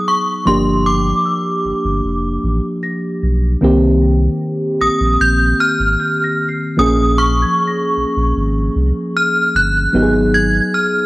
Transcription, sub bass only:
0.46 G1
1.65 G1
1.85 G1
2.04 F1
2.43 A1
3.23 B1
3.62 C2
4.81 A#1
5.00 A#1
5.20 A#1
5.79 G#1
6.78 A#1
7.97 A#1
8.17 A#1
8.37 G#1
8.76 C2
9.55 G1
9.94 G#1

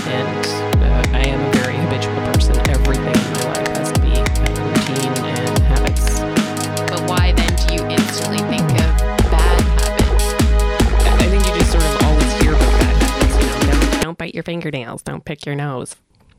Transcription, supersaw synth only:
Already playing: G#2 D#3 B3 G#4
2.34 D#4
8.78 G#3 G#4 B4 D#5

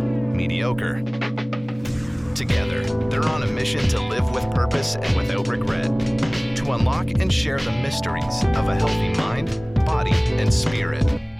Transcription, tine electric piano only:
Already playing: B2 A3 C#4 D4 B4 C#5
2.47 A2 A3 C4 G4
2.52 B4
2.85 A2 A3 B3 G4
2.90 B4
2.94 C4
3.99 F#5 B5
4.20 E5 A5
4.35 C5 F#5
4.60 B4 E5
4.72 A4 D5
4.96 G4 C5
5.07 B2 A3 C#4 D4
5.12 B4
5.82 B2 A3 C#4 D4
5.86 C#5
7.69 D5 G#5
7.93 E5 A5
8.08 F#5 B5
8.29 C#5 F#5
8.42 A2 A3 B3 G4
8.47 B4
8.51 C4
10.27 A2 A3 C4 G4
10.32 B4
11.01 B2 A3 C#4 D4
11.05 B4

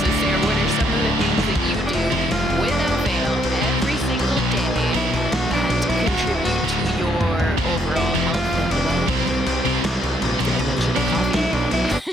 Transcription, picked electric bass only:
0.05 D1
0.24 D1
0.43 D1
0.81 D1
1.00 D1
1.19 D1
1.37 F#1
1.56 F1
1.75 F1
1.94 F1
2.12 F1
2.31 F1
2.49 F1
2.69 F1
2.88 F1
3.06 C2
3.26 C2
3.44 C2
3.63 C2
3.82 C2
4.00 C2
4.20 C2
4.38 B1
4.56 B1
4.75 B1
4.94 B1
5.13 B1
5.32 B1
5.51 B1
5.69 B1
5.89 B1
6.08 D1
6.26 D1
6.45 D1
6.64 D1
6.82 D1
7.01 D1
7.20 D1
7.39 D1
7.59 F1
7.76 F1
7.95 F1
8.14 F1
8.33 F1
8.52 F1
8.70 F1
8.89 F1
9.09 C2
9.28 C2
9.46 C2
9.66 C2
9.84 C2
10.03 C2
10.22 A#1
10.40 B1
10.59 B1
10.78 B1
10.97 B1
11.16 B1
11.33 B1
11.53 B1
11.72 B1
11.91 G1

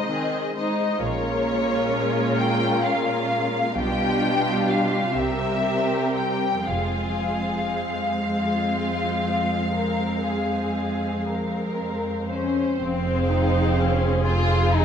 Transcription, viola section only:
0.11 D#3 C4
0.57 G#3 D#4
1.02 G#3 C#4
3.76 G3 D4
5.17 G3 C4
6.65 G#3 C4
12.81 C4 G#4
13.29 D#4
13.77 C#4
14.25 C4

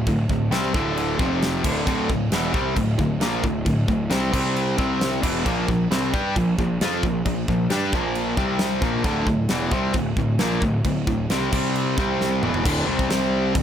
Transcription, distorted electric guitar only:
0.07 D2 A2
0.31 D2 A2
0.51 C3 G3 C4
0.74 D2 A2 D3
1.19 F2 C3 F3
1.64 D2 A2 D3
1.86 D2 A2 D3
2.10 D2 A2
2.32 E2 B2 E3
2.54 C3 G3 C4
2.77 D2 A2
2.99 D2 A2
3.21 A#2 F3 A#3
3.44 D2 A2
3.65 D2 A2
3.88 D2 A2
4.10 C3 G3 C4
4.32 C3 G3 C4
4.77 C3 G3 C4
5.21 E2 B2 E3
5.46 A#2 F3 A#3
5.68 A#2 F3
5.91 C3 G3 C4
6.14 G3 D4 G4
6.36 A#2 F3
6.59 A#2 F3
6.82 F3 C4 F4
7.04 A#2 F3
7.26 A#2 F3
7.49 A#2 F3
7.70 G3 D4 G4
7.93 A#2 F3 A#3
8.37 C3 G3 C4
8.82 A#2 F3 A#3
9.04 D2 A2 D3
9.26 D2 A2
9.50 E2 B2 E3
9.72 C3 G3 C4
9.94 D2 A2
10.18 D2 A2
10.40 A#2 F3 A#3
10.61 D2 A2
10.85 D2 A2
11.07 D2 A2
11.31 C3 G3 C4
11.52 C3 G3 C4
11.98 C3 G3 C4
12.43 E2 B2 E3
12.64 D2 A2 D3
12.87 C3 G3 C4
13.09 C3 G3 C4
13.54 D2 A2

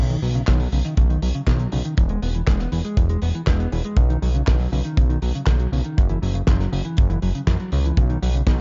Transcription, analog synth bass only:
Already playing: B1
0.22 B1
0.48 B1
0.72 B1
0.97 B1
1.22 B1
1.47 B1
1.72 B1
1.98 E1
2.22 E1
2.47 E1
2.72 E1
2.97 E1
3.22 E1
3.47 E1
3.72 E1
3.97 B1
4.22 B1
4.48 B1
4.72 B1
4.97 B1
5.22 B1
5.47 B1
5.72 B1
5.98 F#1
6.22 F#1
6.48 F#1
6.72 F#1
6.98 F#1
7.22 F#1
7.47 F#2
7.72 C#2
7.97 B1
8.22 B1
8.47 B1

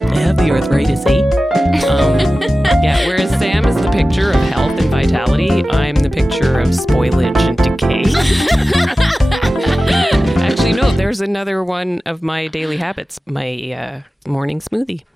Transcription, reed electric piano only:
0.16 F#3 C4 D4 E4 F#4
0.38 F#3 C4 D4 E4 G#4
0.49 F#3 C4 D4 E4 B4
0.62 E5
0.84 F#5
1.54 F3 C4 C#4 D#4 G#4
1.78 F3 C4 C#4 D#4 G#4
2.01 F3 C4 C#4 D#4 A#4
2.13 F3 C4 C#4 D#4 G#4
3.18 F3 A#3 C#4 D#4 G4
3.40 F3 A#3 C#4 D#4 G4
3.63 F3 A#3 C#4 D#4 G4
3.75 F3 A#3 C#4 D#4 G4
3.87 A5
4.33 F3 A3 C4 E4 G4
4.57 F3 A3 C4 E4 A4
4.82 C5
4.94 E4
5.04 G4
5.18 C5
5.29 D5
5.40 C#5
5.51 C5
5.64 A#4
5.76 A4
5.88 C4
5.97 E4
6.11 G4
6.19 F3 A3 C4 E4 A4
6.34 A#4
6.43 F3 A3 C4 E4 G4 A4
6.57 E4
6.68 F4
6.89 F3 A3 C4 E4 A4
7.23 F3 A3 C4 E4 A4
7.35 F3 A3 C4 E4 A4
7.59 F3 A3 C4 E4 A4
7.82 F3 A3 C4 E4 G4
9.21 D5
9.34 B4
9.42 F3 A3 C4 E4 G4 C5
9.58 A#4
9.65 F3 A3 C4 E4 A4 D5
9.81 E5
9.92 F5
10.04 E5
10.11 F3 A3 C4 E4 G4 D5
10.28 B4
10.39 C5
10.47 F3 A3 C4 E4 G4
10.58 F3 A3 C4 E4 G4
10.81 F3 A3 C4 E4 G4

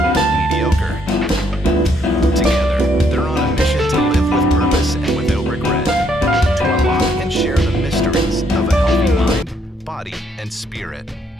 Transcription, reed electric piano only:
0.50 A3 D4 E4 F4 B4
1.65 A3 D4 E4 F4 B4
2.22 A3 D4 E4 F4 B4
2.79 A3 C4 E4 F#4 B4
5.07 A3 C4 E4 F#4 B4
7.34 A3 D4 E4 F4 B4
8.13 A3 D4 E4 F4 B4

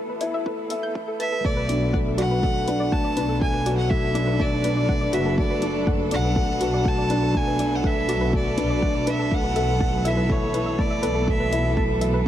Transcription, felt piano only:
Already playing: A3 E4 A4
0.21 E4
0.46 A3
0.70 E5
0.94 A3
1.19 B4
1.44 A3
1.69 D4
1.93 A3
2.18 F#4
2.43 A3
2.68 D4
2.93 A3
3.17 D4
3.42 A3
3.66 F#4
3.91 A3
4.14 D4
4.39 A3
4.64 D4
4.89 A3
5.13 F#4
5.38 A3
5.62 D4
5.87 A3
6.12 D4
6.36 A3
6.61 F#4
6.85 A3
7.10 D4
7.34 A3
7.59 D4
7.83 A3
8.08 F#4
8.33 A3
8.57 D4
8.83 A3
9.07 D4
9.31 A3
9.56 A4
9.80 A3
10.05 E4
10.29 A3
10.54 E4
10.79 A3
11.03 A4
11.27 A3
11.52 E4
11.77 A3
12.01 E4

